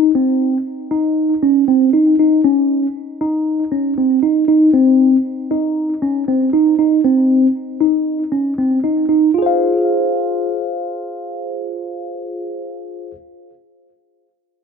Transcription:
tine electric piano
Already playing: D#4
0.15 C4
0.91 D#4
1.43 C#4
1.68 C4
1.93 D#4
2.19 D#4
2.44 C#4
3.21 D#4
3.72 C#4
3.98 C4
4.23 D#4
4.48 D#4
4.73 C4
5.51 D#4
6.02 C#4
6.28 C4
6.53 D#4
6.79 D#4
7.04 C4
7.81 D#4
8.32 C#4
8.58 C4
8.84 D#4
9.09 D#4
9.34 F4
9.38 G#4 C5
9.46 F5

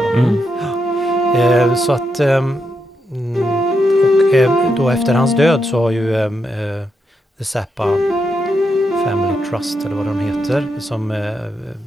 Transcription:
horsehead fiddle
Already playing: A#4
0.21 G4
0.43 F4 G4
3.34 G4
3.41 F4
3.72 G4
4.46 F4
4.67 A#3
7.82 G4
8.10 F4
8.48 G4
8.91 F4
9.13 F4
9.32 D4
9.61 D4

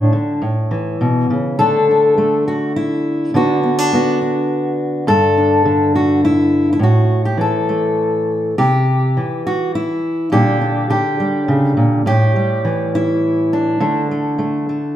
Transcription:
steel-string acoustic guitar
Already playing: A2 D3 D4
0.13 D3
0.42 A2
0.71 E3
1.01 B2
1.30 C#3
1.59 D3 A3 D4 A4
1.91 D4
2.18 A3
2.48 F#4
2.76 E4
3.34 D3 B3 D4 F#4
3.63 B3
3.78 D4
3.93 B3 F#4
4.22 D4
5.07 G2 A4
5.37 D4
5.65 D3
5.95 F#4
6.25 E4
6.73 E4
6.79 A2 F#4
7.25 G4
7.37 E3 A4
7.69 A3
8.58 C3 G4
9.17 E3
9.47 F#4
9.75 E4
10.32 A#2 D3 G3 D4 G4
10.61 D4
10.90 D3 G4
11.20 G3
11.48 C#3
11.77 A#2
12.06 A2 G4
12.36 G3
12.65 E3
12.95 E4
13.53 D4
13.80 D3 A3
14.11 A3
14.38 A3
14.69 A3

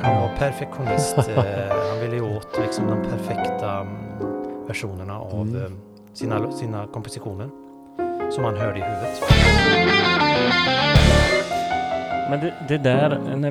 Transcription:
upright piano
Already playing: F2 E3 A3 C4 A4 C5
0.04 C5 E5 G5
0.87 A4 C5 F5
1.71 A4 D5
2.53 F#4 C5
2.58 E4
2.77 G#2 F#3
2.85 C4 E4
3.27 F5
3.38 B4 C5 F#5
4.20 G#3 C4 D4 F#4
6.21 C#3
6.25 C4 D#4
6.32 F4
7.99 F4
8.20 G#4
8.39 C5
8.60 D#5
8.81 F5
9.04 D#5
9.22 C#5
9.44 A#4
9.59 F2 D#3
9.64 A3 A4
9.71 F#4
9.86 F#4
11.04 F3 C4 F#4
11.10 D5
11.31 D#5
11.51 F5
11.71 F#5
11.91 E5
12.11 F5
12.93 A#2 F3 G#3 C#4

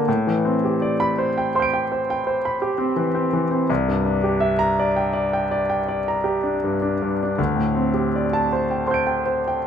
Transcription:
grand piano
0.08 A2
0.27 E3
0.45 C4
0.65 G4
0.82 D5
1.00 B5
1.18 C5
1.38 G5
1.55 C5 C6
1.60 G6 D7
1.74 G5
1.92 C5
2.10 G5
2.27 C5
2.45 B5
2.62 G4
2.78 C4
2.96 E3
3.15 C4
3.33 E3
3.51 C4
3.69 C2
3.88 G2
4.05 D4
4.24 G4
4.40 E5
4.59 A#5
4.79 D5
4.96 G5
5.13 D5
5.33 G5
5.51 D5
5.70 G5
5.88 D5
6.08 A#5
6.24 G4
6.43 D4
6.64 G2
6.82 D4
7.02 G2
7.23 D4
7.38 D2
7.56 A2
7.75 C4
7.94 G4
8.16 D5
8.33 A5
8.53 C5
8.71 G5
8.87 C5 C6 G6
8.94 D7
9.07 G5
9.26 C5
9.48 G5

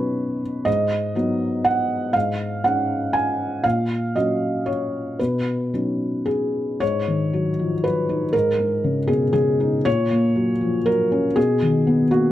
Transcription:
felt piano
Already playing: B2 F#3 C#4 D#4 B4 C#5
0.65 G#2 D#5
1.15 F#3 B3 D#4
1.65 F#5
2.13 G#2 F5
2.64 G#3 C#4 D#4 F#5
3.13 G#5
3.64 A#2 F5
4.16 F#3 C#4 F#4 D#5
4.66 C#5
5.19 B2 B4
5.74 F#3 C#4 D#4
6.26 G#4
6.80 G#2 C#5
7.08 D#3
7.33 F#3
7.59 F3
7.84 F#3 B4
8.09 D#4
8.33 G#2 A#4
8.59 G#3
8.84 C#3
9.07 B2 G#4
9.33 C#3 G#4
9.60 D#4
9.85 A#2 C#5
10.11 A#3
10.36 F#3
10.61 F3
10.86 F#3 A#4
11.12 C#4
11.36 B2 G#4
11.62 D#3
11.87 B3
12.11 A#3 F#4

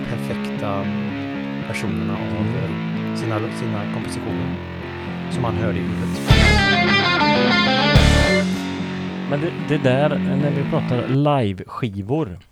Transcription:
distorted electric guitar
0.04 C#3 G#3 C#4
0.31 C#3 G#3 C#4
0.57 C#3 G#3 C#4
0.83 C#3 G#3 C#4
1.10 C#3 G#3 C#4
1.35 C#3 G#3 C#4
1.61 C#3 G#3 C#4
1.88 A2 E3 A3
2.15 A2 E3 A3
2.42 A2 E3 A3
2.69 A2 E3 A3
2.95 A2 E3 A3
3.21 A2 E3 A3
3.48 A2 E3 A3
3.76 A2 E3 A3
4.01 F2 C3 F3
4.28 F2 C3 F3
4.54 F2 C3 F3
4.81 F2 C3 F3
5.07 F2 C3 F3
5.33 F2 C3 F3
5.62 F2 C3 F3
5.87 F2 C3 F3
6.15 C#3 G#3 C#4
6.42 C#3 G#3 C#4
6.67 C#3 G#3 C#4
6.95 C#3 G#3 C#4
7.21 C#3 G#3 C#4
7.47 C#3 G#3 C#4
7.74 C#3 G#3 C#4
8.01 C#3 G#3 C#4
8.27 F#2 C#3 F#3
8.55 F#2 C#3 F#3
8.80 F#2 C#3 F#3
9.08 F#2 C#3 F#3
9.34 F#2 C#3 F#3
9.59 F#2 C#3 F#3
9.86 F#2 C#3 F#3
10.12 F#2 C#3 F#3
10.39 A2 E3 A3
10.65 A2 E3 A3
10.93 A2 E3 A3

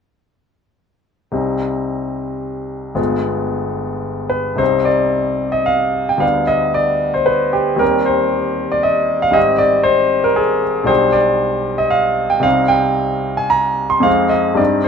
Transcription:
grand piano
1.32 C2 G3 C4 D#4
2.95 G1 G#3 B3 F4
4.30 B4
4.56 C2 G3 C4 D#4 C5
4.85 D5
5.52 D#5
5.66 F5
6.09 G5
6.18 D2 G3 B3 D4 F5
6.47 D#5
6.74 D5
7.14 C5
7.26 B4
7.53 G4
7.76 D#2 G3 C4 G4 A#4
8.06 C5
8.72 D5
8.83 D#5
9.22 F5
9.31 G#1 G3 C4 G4 D#5
9.58 D5
9.83 C5
10.24 A#4
10.36 G#4
10.84 B1 G3 D4 G4 C5
11.12 D5
11.78 D#5
11.91 F5
12.30 G5
12.40 C2 G3 C4 D#4 F5
12.68 G5
13.37 G#5
13.50 A#5
13.90 C6
14.00 F2 G#3 C4 D#4 F5
14.29 D#5
14.54 G2 G3 C4 D#4 D5
14.84 C5

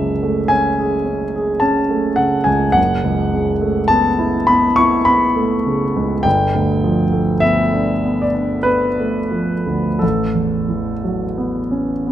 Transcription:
grand piano
Already playing: F#1 C#2 C#3 E5
0.23 A3
0.48 C#4 G#5
0.79 G#4
1.05 C#4
1.35 G#4
1.60 C#4 A5
1.90 A3
2.16 C#3 F#5
2.44 C#2 G#5
2.72 F#1 F#5
3.04 C#2
3.34 C#3
3.61 A3
3.88 B3 A5
4.19 E4
4.47 B3 B5
4.76 E4 C#6
5.05 B3 B5
5.36 A3
5.66 C#3
5.96 C#2
6.23 G1 G5
6.55 D2
6.84 F3
7.13 A3
7.40 B3 E5
7.73 D4
8.05 B3
8.22 D5
8.34 D4
8.63 B3 B4
9.00 A3
9.31 F3
9.67 D2
9.99 A1 A4
10.35 E2
10.68 E3
11.04 F#3
11.38 B3
11.71 C#4
12.07 B3

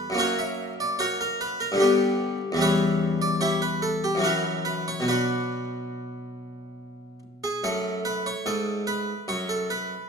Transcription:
harpsichord
Already playing: E2 G3 B4
0.10 F#2 F#3
0.15 A#3 C#4 C#5
0.19 F#4 A#4
0.39 E5
0.80 D5
0.99 F#4 A#4 C#5
1.21 A#4
1.41 B4
1.60 A#4
1.72 G2 D3
1.76 G3 G4
1.81 B3 D4
2.52 E2 E3
2.57 G3 C#4
2.61 B4 C#5 E5
3.22 D5
3.41 E4 G4 C#5
3.62 B4
3.82 A4
4.04 G4
4.15 F#2 E3 F#3
4.22 C#4 E4 F#4 A#4
4.65 B4
4.88 C#5
5.00 B2 F#3
5.08 D4 F#4 B4
7.44 G#4
7.64 F#2 A3 A4
8.05 B4
8.26 C#5
8.46 G#2 A4
8.87 B4
9.28 F#2 C#5
9.49 A4
9.70 B4

